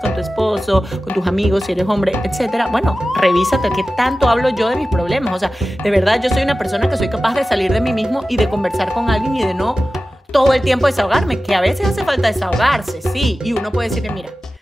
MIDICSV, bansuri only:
0, 0, Header, 1, 2, 480
1, 0, Start_track
1, 0, Key_signature, 3, "major"
1, 0, Tempo, 346620
1, 76, Time_signature, 12, 3, 24, 8
1, 20175, End_track
2, 0, Start_track
2, 0, Title_t, "Bansuri"
2, 0, Program_c, 0, 73
2, 91, Note_on_c, 0, 76, 74
2, 805, Note_off_c, 0, 76, 0
2, 2976, Note_on_c, 0, 81, 74
2, 3023, Note_on_c, 0, 78, 80
2, 3037, Note_off_c, 0, 81, 0
2, 3427, Note_on_c, 0, 81, 85
2, 3448, Note_off_c, 0, 78, 0
2, 3893, Note_off_c, 0, 81, 0
2, 3901, Note_on_c, 0, 81, 84
2, 4138, Note_on_c, 0, 85, 102
2, 4159, Note_off_c, 0, 81, 0
2, 4850, Note_on_c, 0, 83, 90
2, 4871, Note_off_c, 0, 85, 0
2, 5335, Note_on_c, 0, 81, 94
2, 5355, Note_off_c, 0, 83, 0
2, 5579, Note_on_c, 0, 83, 86
2, 5599, Note_off_c, 0, 81, 0
2, 5797, Note_off_c, 0, 83, 0
2, 5805, Note_on_c, 0, 81, 89
2, 6047, Note_off_c, 0, 81, 0
2, 6063, Note_on_c, 0, 81, 80
2, 6325, Note_on_c, 0, 83, 80
2, 6346, Note_off_c, 0, 81, 0
2, 6558, Note_on_c, 0, 81, 73
2, 6579, Note_off_c, 0, 83, 0
2, 7102, Note_off_c, 0, 81, 0
2, 8491, Note_on_c, 0, 78, 85
2, 9237, Note_on_c, 0, 76, 84
2, 9258, Note_off_c, 0, 78, 0
2, 9936, Note_on_c, 0, 78, 85
2, 9957, Note_off_c, 0, 76, 0
2, 10667, Note_on_c, 0, 76, 84
2, 10687, Note_off_c, 0, 78, 0
2, 11376, Note_off_c, 0, 76, 0
2, 11391, Note_on_c, 0, 76, 81
2, 11474, Note_off_c, 0, 76, 0
2, 11639, Note_on_c, 0, 81, 95
2, 13965, Note_off_c, 0, 81, 0
2, 20175, End_track
0, 0, End_of_file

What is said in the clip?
con tu esposo, con tus amigos, si eres hombre, etcétera, bueno, revísate qué tanto hablo yo de mis problemas. O sea, de verdad, yo soy una persona que soy capaz de salir de mí mismo y de conversar con alguien y de no todo el tiempo desahogarme, que a veces hace falta desahogarse, sí. Y uno puede decir, mira,